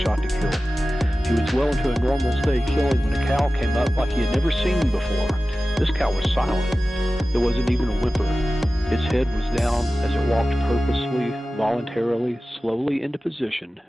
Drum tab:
CC |----------------|----------------|----------------|----------------|
HH |xxoxxxoxxxoxxxox|xxxxxxxxxxxxxxxx|xxxxxxxxxxxxxxxx|xxxx-xxx-xxx-xxx|
CP |----x-------x---|----------------|----------------|----------------|
T2 |---o----------o-|----------------|----------------|----------------|
CG |-o----------o---|-o----o-----o---|-o----------o---|-o----o-----o---|
BD |o---o---o---o---|o---o---o---o---|o---o---o---o---|o---o---o---o---|

CC |----------------|x---------------|----------------|
HH |-xxx--xxxxxx--xx|----------------|----------------|
CP |----------------|----------------|----------------|
T2 |----------------|----------------|----------------|
CG |-o----------o---|----------------|----------------|
BD |o--oo---o---o---|o---------------|----------------|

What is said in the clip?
shot to kill. He was well into a normal's day killing when a cow came up like he had never seen before. This cow was silent. There wasn't even a whimper. Its head was down as it walked purposely, voluntarily, slowly into position